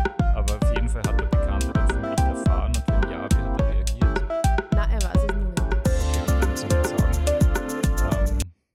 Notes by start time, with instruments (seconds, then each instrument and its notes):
0.05 cross-stick
0.19 808-style bass A#1, soft synth lead F5, kick
0.48 closed hi-hat
0.62 808-style bass A1, soft synth lead D5, kick
0.76 cross-stick
1.04 808-style bass A#1, tonewheel organ A#3 D4 F4 A4, kick, cross-stick, closed hi-hat
1.19 cross-stick
1.32 808-style bass C2, tonewheel organ A#3 C4 E4 G4, soft synth lead D5, kick
1.61 closed hi-hat
1.75 808-style bass A#1, tonewheel organ A#3 C4 E4 G4, soft synth lead E5, kick
1.90 cross-stick
2.03 soft synth lead E5
2.17 808-style bass C2, tonewheel organ A#3 C4 E4 G4, soft synth lead G5, closed hi-hat
2.46 808-style bass C2, tonewheel organ A#3 C4 E4 G4, soft synth lead E5, kick
2.74 closed hi-hat
2.88 808-style bass A#1, tonewheel organ A#3 C4 E4 G4, soft synth lead E5, kick
3.03 cross-stick
3.31 808-style bass G1, tonewheel organ A#3 C4 E4 G4, kick, closed hi-hat
3.59 808-style bass A1, tonewheel organ A3 C#4 E4 G4, soft synth lead C#5, kick
3.87 closed hi-hat
4.01 808-style bass G1, tonewheel organ A3 C#4 E4 G4, soft synth lead E5, kick
4.16 cross-stick
4.30 soft synth lead E5
4.44 808-style bass A1, soft synth lead G5, closed hi-hat
4.58 cross-stick
4.72 808-style bass A1, soft synth lead E5, kick
5.01 closed hi-hat
5.15 808-style bass G1, soft synth lead C#5, kick
5.29 cross-stick
5.57 808-style bass A1, tonewheel organ A3 C#4 E4 G4, kick, cross-stick, closed hi-hat
5.72 cross-stick
5.85 808-style bass D2, string section D3 A3 C4 F4, tonewheel organ C4 D4 F4 A4, soft synth lead C5, kick, crash, shaker
6.00 shaker
6.14 closed hi-hat, shaker
6.28 808-style bass C2, tonewheel organ C4 D4 F4 A4, soft synth lead D5, shaker
6.42 cross-stick, shaker
6.56 shaker
6.70 808-style bass D2, tonewheel organ C4 D4 F4 A4, soft synth lead C5, closed hi-hat, shaker
6.84 cross-stick, shaker
6.98 808-style bass D2, tonewheel organ C4 D4 F4 A4, kick, shaker
7.13 shaker
7.27 soft synth lead D5, closed hi-hat, shaker
7.41 808-style bass C2, tonewheel organ C4 D4 F4 A4, kick, shaker
7.55 cross-stick, shaker
7.69 shaker
7.83 808-style bass A1, tonewheel organ C4 D4 F4 A4, kick, closed hi-hat, shaker
7.98 shaker
8.12 808-style bass A#1, tonewheel organ A#3 D4 F4 A4, string section A#3 D4, soft synth lead D5, kick, shaker
8.27 shaker